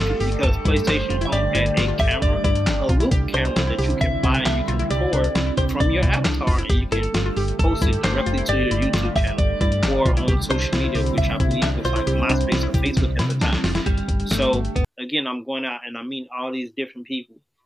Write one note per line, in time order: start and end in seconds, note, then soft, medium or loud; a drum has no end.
0.00 0.14 G1 loud
0.00 6.66 D3 medium
0.00 6.66 G3 medium
0.00 3.08 A3 medium
0.00 3.08 G4 medium
0.00 0.39 A4 medium
0.09 0.15 F4 medium
0.20 0.36 G1 loud
0.20 0.32 G4 medium
0.20 open hi-hat soft
0.32 closed hi-hat soft
0.43 0.59 G1 loud
0.43 0.89 A4 medium
0.43 kick loud
0.43 closed hi-hat medium
0.65 0.81 G2 medium
0.65 0.77 E4 medium
0.65 kick medium
0.65 closed hi-hat medium
0.76 closed hi-hat medium
0.88 1.03 G1 loud
0.88 0.99 D4 medium
0.88 1.25 C5 loud
0.88 snare loud
0.88 clap medium
0.88 closed hi-hat medium
1.10 1.26 F1 loud
1.10 1.16 F4 medium
1.10 closed hi-hat medium
1.21 1.27 E4 medium
1.21 closed hi-hat medium
1.25 1.32 E5 medium
1.32 1.48 G1 loud
1.32 1.44 G4 loud
1.32 1.99 D5 loud
1.32 closed hi-hat medium
1.55 1.71 G1 loud
1.55 1.66 E4 medium
1.55 closed hi-hat medium
1.66 closed hi-hat medium
1.77 1.93 G1 loud
1.77 1.83 F4 medium
1.77 snare loud
1.77 closed hi-hat medium
1.88 1.94 F4 medium
1.99 2.15 G1 loud
1.99 2.11 G4 medium
1.99 2.22 E5 loud
1.99 kick loud
1.99 open hi-hat medium
2.11 closed hi-hat soft
2.22 2.38 G1 loud
2.22 2.43 D5 loud
2.22 kick loud
2.22 closed hi-hat medium
2.44 2.68 G2 loud
2.44 2.56 E4 medium
2.44 2.86 D5 loud
2.44 kick medium
2.44 closed hi-hat medium
2.55 closed hi-hat medium
2.67 2.82 G1 loud
2.67 2.78 D4 medium
2.67 snare loud
2.67 clap medium
2.67 closed hi-hat medium
2.89 3.05 B1 medium
2.89 2.95 F4 medium
2.89 kick loud
2.89 closed hi-hat medium
3.00 3.06 E4 medium
3.00 closed hi-hat medium
3.11 3.27 C2 loud
3.11 6.66 C4 medium
3.11 6.66 E4 medium
3.11 3.23 G4 loud
3.11 kick loud
3.11 closed hi-hat medium
3.34 3.50 C2 loud
3.34 3.45 D4 medium
3.34 4.01 C5 loud
3.34 closed hi-hat medium
3.45 closed hi-hat medium
3.56 3.72 C2 loud
3.56 3.62 E4 medium
3.56 snare loud
3.56 closed hi-hat medium
3.67 3.73 E4 medium
3.78 3.94 C2 loud
3.78 3.90 G4 medium
3.78 open hi-hat medium
3.90 closed hi-hat soft
4.01 4.17 C2 loud
4.01 4.43 E5 loud
4.01 kick loud
4.01 closed hi-hat medium
4.23 4.39 C3 loud
4.23 4.35 E4 medium
4.23 kick medium
4.23 closed hi-hat medium
4.34 closed hi-hat medium
4.46 4.61 C2 loud
4.46 4.57 D4 medium
4.46 4.90 E5 loud
4.46 snare loud
4.46 clap medium
4.46 closed hi-hat medium
4.68 4.84 B1 medium
4.68 4.74 F4 medium
4.68 closed hi-hat medium
4.79 4.85 E4 medium
4.79 closed hi-hat medium
4.90 5.06 C2 loud
4.90 5.02 G4 loud
4.90 5.54 D5 medium
4.90 closed hi-hat medium
5.13 5.29 C2 loud
5.13 5.24 D4 medium
5.13 closed hi-hat medium
5.24 closed hi-hat medium
5.35 5.51 C2 loud
5.35 5.41 E4 medium
5.35 snare loud
5.35 closed hi-hat medium
5.46 5.52 E4 medium
5.57 5.73 C2 loud
5.57 5.69 G4 medium
5.57 5.64 C5 medium
5.57 kick medium
5.57 closed hi-hat medium
5.69 closed hi-hat soft
5.80 6.04 C2 loud
5.80 6.22 D5 medium
5.80 kick loud
5.80 closed hi-hat medium
6.03 6.26 C3 loud
6.03 6.14 E4 medium
6.03 kick loud
6.03 closed hi-hat medium
6.14 closed hi-hat medium
6.25 6.41 C2 loud
6.25 6.37 D4 medium
6.25 snare loud
6.25 clap medium
6.25 closed hi-hat medium
6.47 6.63 F1 medium
6.47 6.53 F4 medium
6.47 kick loud
6.47 open hi-hat medium
6.58 6.64 E4 medium
6.58 closed hi-hat medium
6.70 6.85 G1 loud
6.70 13.82 D3 medium
6.70 13.82 G3 medium
6.70 10.24 A3 medium
6.70 6.81 G4 loud
6.70 10.24 G4 medium
6.70 kick loud
6.70 closed hi-hat medium
6.92 7.08 G1 loud
6.92 7.04 E4 medium
6.92 7.55 A4 medium
6.92 closed hi-hat medium
7.03 closed hi-hat medium
7.14 7.30 G1 loud
7.14 7.20 F4 medium
7.14 snare loud
7.14 closed hi-hat medium
7.26 7.32 F4 medium
7.37 7.52 G1 loud
7.37 7.48 G4 medium
7.37 open hi-hat medium
7.48 closed hi-hat soft
7.59 7.75 G1 loud
7.59 8.01 A4 medium
7.59 kick loud
7.59 closed hi-hat medium
7.82 7.97 G2 medium
7.82 7.93 E4 medium
7.82 kick loud
7.82 closed hi-hat medium
7.93 closed hi-hat medium
8.04 8.20 G1 loud
8.04 8.16 D4 medium
8.04 8.49 C5 medium
8.04 snare loud
8.04 clap medium
8.04 closed hi-hat medium
8.26 8.42 F1 medium
8.26 8.32 F4 medium
8.26 closed hi-hat medium
8.38 8.43 E4 medium
8.38 closed hi-hat medium
8.49 8.65 G1 loud
8.49 8.60 G4 loud
8.49 9.16 D5 loud
8.49 closed hi-hat medium
8.71 8.87 G1 loud
8.71 8.83 E4 medium
8.71 closed hi-hat medium
8.82 closed hi-hat medium
8.93 9.09 G1 loud
8.93 8.99 F4 medium
8.93 snare loud
8.93 closed hi-hat medium
9.05 9.11 F4 medium
9.16 9.32 G1 loud
9.16 9.28 G4 medium
9.16 9.38 E5 loud
9.16 kick loud
9.16 open hi-hat medium
9.27 closed hi-hat soft
9.38 9.54 G1 loud
9.38 9.60 D5 loud
9.38 kick loud
9.38 closed hi-hat medium
9.61 9.85 G2 loud
9.61 9.72 E4 medium
9.61 10.03 D5 medium
9.61 kick medium
9.61 closed hi-hat medium
9.72 closed hi-hat medium
9.83 9.99 G1 loud
9.83 9.95 D4 medium
9.83 snare loud
9.83 clap medium
9.83 closed hi-hat medium
10.05 10.21 B1 medium
10.05 10.11 F4 medium
10.05 kick loud
10.05 closed hi-hat medium
10.17 10.23 E4 medium
10.17 closed hi-hat medium
10.28 10.44 C2 loud
10.28 13.83 C4 medium
10.28 13.83 E4 medium
10.28 10.40 G4 loud
10.28 kick loud
10.28 closed hi-hat medium
10.50 10.66 C2 loud
10.50 10.62 D4 medium
10.50 11.14 C5 loud
10.50 closed hi-hat medium
10.62 closed hi-hat medium
10.73 10.88 C2 loud
10.73 10.79 E4 medium
10.73 snare loud
10.73 closed hi-hat medium
10.84 10.90 E4 medium
10.95 11.11 C2 loud
10.95 11.07 G4 medium
10.95 open hi-hat medium
11.06 closed hi-hat soft
11.18 11.33 C2 loud
11.18 11.61 E5 loud
11.18 kick loud
11.18 closed hi-hat medium
11.40 11.56 C3 loud
11.40 11.52 E4 medium
11.40 kick loud
11.40 closed hi-hat medium
11.51 closed hi-hat medium
11.62 11.78 C2 loud
11.62 11.74 D4 medium
11.62 11.69 E5 loud
11.62 snare loud
11.62 clap medium
11.62 closed hi-hat medium
11.85 12.00 B1 medium
11.85 11.91 F4 medium
11.85 12.70 C5 medium
11.85 closed hi-hat medium
11.96 12.02 E4 medium
11.96 closed hi-hat medium
12.07 12.23 C2 loud
12.07 12.19 G4 loud
12.07 closed hi-hat medium
12.29 12.45 C2 loud
12.29 12.41 D4 medium
12.29 closed hi-hat medium
12.41 closed hi-hat medium
12.52 12.68 C2 loud
12.52 12.58 E4 medium
12.52 snare loud
12.52 closed hi-hat medium
12.63 12.69 E4 medium
12.74 12.90 C2 loud
12.74 12.86 G4 medium
12.74 kick loud
12.74 closed hi-hat medium
12.86 closed hi-hat soft
12.97 13.21 C2 loud
12.97 kick medium
12.97 snare medium
12.97 closed hi-hat medium
13.19 13.43 C3 loud
13.19 13.31 E4 medium
13.19 snare medium
13.19 closed hi-hat medium
13.30 closed hi-hat medium
13.41 13.57 C2 loud
13.41 13.53 D4 medium
13.41 snare medium
13.41 closed hi-hat medium
13.53 snare medium
13.64 13.80 F1 medium
13.64 13.70 F4 medium
13.64 snare loud
13.64 open hi-hat medium
13.75 13.81 E4 medium
13.75 snare medium
13.75 closed hi-hat medium
13.86 14.02 G1 loud
13.86 14.85 D3 medium
13.86 14.85 G3 medium
13.86 14.31 G3 medium
13.86 14.85 A3 medium
13.86 14.85 G4 medium
13.86 kick loud
13.86 closed hi-hat medium
13.98 closed hi-hat soft
14.08 14.24 G1 loud
14.08 kick medium
14.08 closed hi-hat medium
14.20 closed hi-hat soft
14.31 14.47 G1 loud
14.31 14.77 A3 medium
14.31 snare loud
14.31 closed hi-hat medium
14.42 closed hi-hat medium
14.53 14.69 G1 loud
14.53 closed hi-hat medium
14.65 closed hi-hat soft
14.76 14.85 G1 loud
14.76 14.85 B3 medium
14.76 kick medium
14.76 closed hi-hat medium